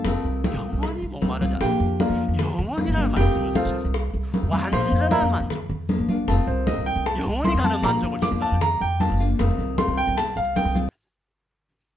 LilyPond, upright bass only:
\new Staff \with { instrumentName = "Upright bass" } { \clef bass \time 4/4 \key bes \major \tempo 4 = 154 f,,16 r16 c,8. c,8 c,8. c,8 d,8 c,8 | bes,,16 r16 f,8. f,8 f,8. f,8. g,,8. | f,,16 r16 c,8. c,8 c,8. c,8. f,8. | bes,,16 r16 f,8. f,8 f,8. f,8. ges,,8. |
f,,16 r16 c,8. c,8 c,8. c,8. f,8. | bes,,16 r16 f,8. f,8 f,8. f,8. ges,,8. | f,,16 r16 c,8. c,8 c,8. c,8. c,8. | }